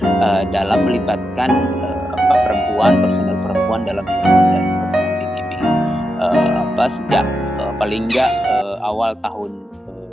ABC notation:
X:1
M:4/4
L:1/16
Q:1/4=86
K:F#
V:1 name="Grand piano"
e4 d4 g4 f d e2 | d4 c3 e f4 d4 | e4 d4 g6 e f |]
V:2 name="Grand piano" clef=bass
[F,,G,B,D]4 [F,,G,B,D]4 [E,,G,B,C]8 | [F,,F,A,C]8 [F,,=E,A,C]8 | [B,,,D,A,D]4 [B,,,D,A,D]4 [C,,E,G,C]8 |]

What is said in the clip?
uh, dalam melibatkan uh, apa perempuan personel perempuan dalam misi pembelajaran perdamaian PBB uh, apa sejak uh, paling enggak uh, awal tahun